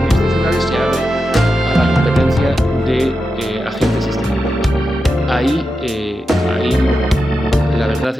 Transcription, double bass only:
0, 0, Header, 1, 2, 480
1, 0, Start_track
1, 0, Key_signature, -1, "major"
1, 0, Tempo, 824176
1, 66, Time_signature, 6, 3, 24, 8
1, 4686, End_track
2, 0, Start_track
2, 0, Title_t, "Double bass"
2, 0, Program_c, 0, 43
2, 64, Note_on_c, 0, 29, 103
2, 762, Note_off_c, 0, 29, 0
2, 786, Note_on_c, 0, 33, 86
2, 1007, Note_off_c, 0, 33, 0
2, 1024, Note_on_c, 0, 39, 72
2, 1246, Note_off_c, 0, 39, 0
2, 1260, Note_on_c, 0, 28, 77
2, 1484, Note_off_c, 0, 28, 0
2, 1501, Note_on_c, 0, 29, 83
2, 2201, Note_off_c, 0, 29, 0
2, 2221, Note_on_c, 0, 33, 89
2, 2445, Note_off_c, 0, 33, 0
2, 2459, Note_on_c, 0, 36, 73
2, 2683, Note_off_c, 0, 36, 0
2, 2703, Note_on_c, 0, 37, 76
2, 2925, Note_off_c, 0, 37, 0
2, 2946, Note_on_c, 0, 38, 87
2, 3643, Note_off_c, 0, 38, 0
2, 3670, Note_on_c, 0, 41, 78
2, 3889, Note_off_c, 0, 41, 0
2, 3905, Note_on_c, 0, 36, 80
2, 4127, Note_off_c, 0, 36, 0
2, 4143, Note_on_c, 0, 37, 82
2, 4366, Note_off_c, 0, 37, 0
2, 4384, Note_on_c, 0, 38, 100
2, 4686, Note_off_c, 0, 38, 0
2, 4686, End_track
0, 0, End_of_file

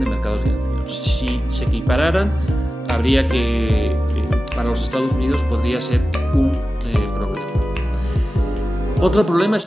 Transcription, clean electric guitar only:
0, 0, Header, 1, 2, 480
1, 0, Start_track
1, 0, Key_signature, -3, "minor"
1, 0, Tempo, 810811
1, 270, Time_signature, 4, 2, 24, 8
1, 5693, End_track
2, 0, Start_track
2, 0, Title_t, "Clean electric guitar"
2, 0, Program_c, 0, 27
2, 37, Note_on_c, 0, 72, 84
2, 490, Note_off_c, 0, 72, 0
2, 1718, Note_on_c, 0, 70, 74
2, 1937, Note_off_c, 0, 70, 0
2, 1958, Note_on_c, 0, 74, 94
2, 2554, Note_off_c, 0, 74, 0
2, 2561, Note_on_c, 0, 74, 93
2, 2892, Note_off_c, 0, 74, 0
2, 2920, Note_on_c, 0, 72, 92
2, 3139, Note_off_c, 0, 72, 0
2, 3161, Note_on_c, 0, 72, 102
2, 3612, Note_off_c, 0, 72, 0
2, 3641, Note_on_c, 0, 75, 106
2, 4117, Note_off_c, 0, 75, 0
2, 4120, Note_on_c, 0, 74, 103
2, 4359, Note_off_c, 0, 74, 0
2, 4361, Note_on_c, 0, 71, 89
2, 5292, Note_off_c, 0, 71, 0
2, 5565, Note_on_c, 0, 71, 81
2, 5693, Note_off_c, 0, 71, 0
2, 5693, End_track
0, 0, End_of_file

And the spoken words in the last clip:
de mercados financieros. Si se equipararan, habría que, eh, para los Estados Unidos podría ser un eh, problema. Otro problema es